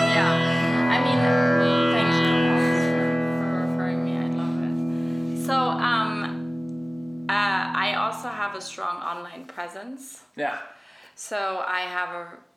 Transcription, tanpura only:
Already playing: E2 B2 E3
0.15 E3
0.61 E2
1.08 B2
1.53 E3
1.99 E3

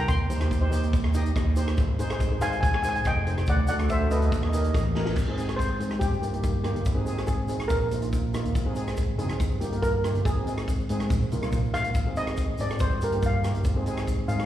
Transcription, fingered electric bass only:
0.09 D#2
0.30 D#2
0.71 D#2
1.36 D#2
1.78 G#1
2.00 G#1
2.41 G#1
3.05 F1
3.48 D2
3.68 D2
4.10 D2
4.32 D#2
4.74 A1
5.16 G#1
5.79 G#2
6.01 G1
6.75 G1
6.86 G#1
7.49 G#1
7.70 A#1
8.45 D#2
8.55 G#1
9.18 F#1
9.40 G1
10.15 G1
10.25 G#1
10.89 G#2
11.11 A#1
11.32 C2
11.53 A#1
11.75 G#1
11.95 G#1
12.60 G#1
12.80 G1
13.55 G1
13.65 G#1
14.28 G#2

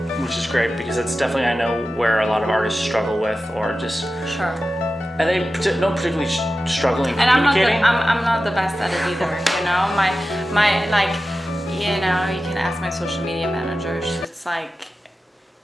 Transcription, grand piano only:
Already playing: B4
0.49 C#4
0.89 F#4
1.08 C#4
1.28 G#4
1.48 B4
2.07 C#4
2.46 F#4
2.65 C#4
2.85 G#4
3.04 B4
3.63 C#4
4.03 A4
4.22 C#4
4.42 B4
4.61 C#5
5.20 C#4
5.59 A4
5.79 C#4
5.98 B4
6.18 C#5
6.77 C#4
7.16 A4
7.36 C#4
7.56 B4
7.75 C#5
8.34 C#4
8.73 A4
8.93 C#4
9.12 B4
9.32 C#5
9.91 C#4
10.30 F#4
10.50 C#4
10.69 G#4
10.89 B4
11.48 C#4
11.87 F#4
12.07 C#4
12.26 G#4
12.46 B4
13.04 C#4
13.43 F#4
13.63 C#4
13.83 G#4
14.03 B4

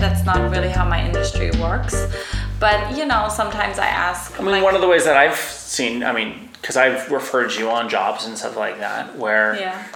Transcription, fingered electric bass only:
Already playing: F2
0.36 D2
0.75 G1
1.35 F1
1.53 G1
1.93 F1
2.33 G1
2.72 G1
3.11 D2
3.51 F1
3.90 A#1
4.50 A1
4.69 A#1
5.09 A1
5.48 A#1
5.88 A#1
6.27 F2
6.67 F1

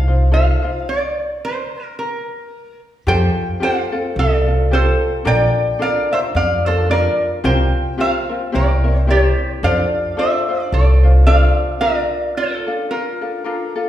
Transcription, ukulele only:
0.08 D#4 F4 C5
0.31 D#4 F4 A4 C5
0.62 D#4 F4 C5
3.07 C4 F4 G4 A4
3.60 C4 F4 G4 A4
3.92 C4 F4 A4
4.46 C4 F4 A4
4.71 C4 F4 G4 A4
5.25 D4 F4 A4 A#4
5.79 D4 F4 A4 A#4
6.11 D4 F4 A#4
6.66 D4 F4 A#4
6.89 D4 F4 A#4
7.44 C4 F4 G4 A#4
7.98 C4 F4 G4 A#4
8.29 C4 F4 A#4
8.52 C4 E4 G4 A#4
8.84 C4 E4 A#4
9.07 C4 E4 G4 A#4
9.63 D4 F4 A4 C5
10.17 D4 F4 A4 C5
10.49 D4 F4 C5
11.03 D4 F4 C5
11.27 D4 F4 A4 C5
11.81 D4 F4 A#4
12.66 D4 F4 A4
13.21 D4 F4 A4
13.44 D4 F4 A4 A#4
13.76 D4 F4 A4

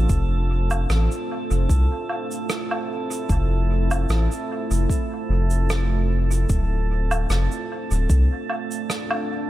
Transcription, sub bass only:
0.10 F1
0.89 A1
1.51 F1
1.69 C2
3.29 F1
4.09 A1
4.71 F1
5.29 F1
6.50 D1
7.29 F1
7.91 D1
8.10 C2

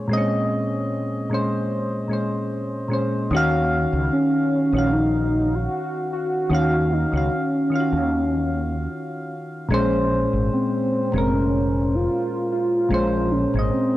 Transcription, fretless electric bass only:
3.31 D#2
3.93 C#2
4.73 A#1
6.50 D#2
7.13 C#2
7.92 D#2
9.70 A#1
10.33 G#1
11.13 F1
12.91 A#1
13.54 G#1

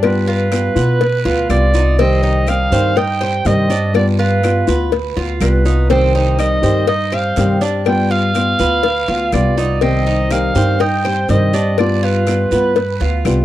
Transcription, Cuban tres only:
Already playing: D4
0.27 F4
0.77 B4
1.25 F4
1.75 D#4
1.99 C4
2.23 D#4
2.72 C5
2.97 D#4
3.21 C5
3.70 D4
4.19 F4
4.69 B4
5.17 F4
5.66 D#4
5.90 C4
6.15 D#4
6.63 C5
6.87 D#4
7.12 C5
7.61 D4
8.11 F4
8.60 B4
9.08 F4
9.58 D#4
9.82 C4
10.07 D#4
10.56 C5
10.80 D#4
11.05 C5
11.54 D4
12.03 F4
12.52 B4
13.01 F4

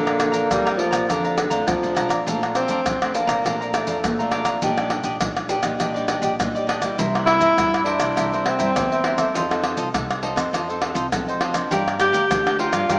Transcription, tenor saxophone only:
Already playing: D3
0.51 G3
0.78 F3
1.10 D3
1.68 F3
2.55 C4
3.14 A#3
3.74 A3
7.26 E4
7.84 D4
8.46 C4
12.00 G4
12.60 F4

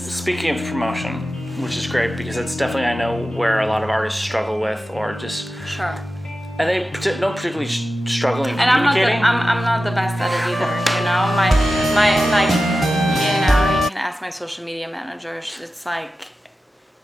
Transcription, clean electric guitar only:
Already playing: F2
0.36 D#4
0.69 D#3
1.02 C3
1.34 D#3
1.68 F2
2.33 D#4
2.66 D#3
2.98 C3
3.31 D#3
3.64 G2
4.29 D4
4.62 G3
4.94 D3
5.28 G3
5.60 G2
6.25 D4
6.59 G3
6.92 D3
7.25 G3
7.57 A#2
8.24 D4
8.56 F3
8.89 A#2
9.21 F3
9.53 A#2
10.19 D4
10.52 F3
10.85 A#2
11.18 F3
11.51 D#3
12.17 D4
12.50 G3
12.82 D#3
13.15 G3
13.48 D#3

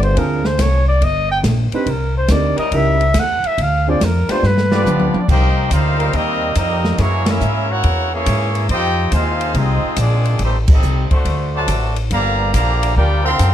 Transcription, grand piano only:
0.17 C4 D4 F4 G#4 C5
1.74 C4 D4 D#4 G4 C5
2.30 C4 D4 D#4 G4 A#4
2.74 C#4 D#4 E4 G4 A#4
3.88 C4 D4 F4 G#4 C5
4.31 B3 D4 F4 G4 D5

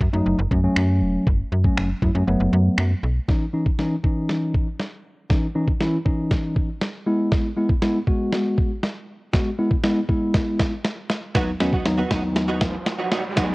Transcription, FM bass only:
0.01 F#2
0.13 F#2
0.26 F#1
0.39 F#1
0.51 F#2
0.76 F#2
1.02 E1
1.27 F#1
1.52 F#2
1.77 F#1
2.02 F#2
2.15 F#2
2.28 F#1
2.40 F#1
2.53 F#2
2.78 F#2
3.03 B1

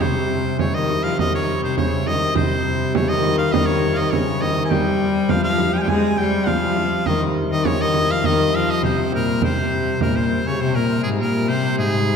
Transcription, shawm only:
0.01 C5
0.60 C#5
0.75 D#5
1.03 F5
1.20 D#5
1.35 C#5
1.64 C5
1.78 C#5
2.08 D#5
2.36 C5
2.95 C#5
3.09 D#5
3.38 F5
3.52 D#5
3.66 C#5
3.94 D#5 F5
4.11 C#5
4.41 D#5
4.65 G#5
4.71 G5
5.29 F5
5.43 F5
5.73 G5
5.78 G5 G#5
5.89 G#5
6.18 G5
6.46 F5
7.07 D#5
7.52 D#5
7.67 C#5
7.82 D#5
8.11 F5
8.26 D#5
8.55 F5
8.71 D#5
8.84 C5
9.15 A#4
9.44 C5
10.02 A#4
10.16 C5
10.47 C#5
10.61 C5
10.75 A#4
11.03 G#4
11.19 A#4
11.48 C5
11.78 G#4

